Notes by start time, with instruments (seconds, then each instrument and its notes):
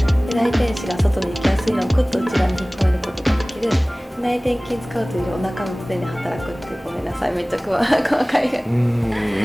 Already playing: ambient pad B3 G#4
0.08 kick, closed hi-hat
0.31 closed hi-hat, high conga
0.45 cross-stick
0.54 kick, snare
0.68 closed hi-hat
0.77 closed hi-hat
0.91 closed hi-hat
0.99 kick, closed hi-hat
1.22 cross-stick, closed hi-hat
1.36 closed hi-hat
1.45 kick, snare
1.59 cross-stick, closed hi-hat
1.68 closed hi-hat, high conga
1.81 closed hi-hat
1.90 kick, closed hi-hat
2.13 closed hi-hat, high conga
2.27 cross-stick
2.36 kick, snare
2.49 closed hi-hat
2.58 closed hi-hat
2.72 closed hi-hat
2.81 kick, closed hi-hat
3.04 cross-stick, closed hi-hat
3.17 closed hi-hat
3.26 kick, snare
3.40 cross-stick, closed hi-hat
3.49 closed hi-hat
3.63 closed hi-hat
3.72 ambient pad B2 C#4 D#4 F#4 A#4, kick, snare, clap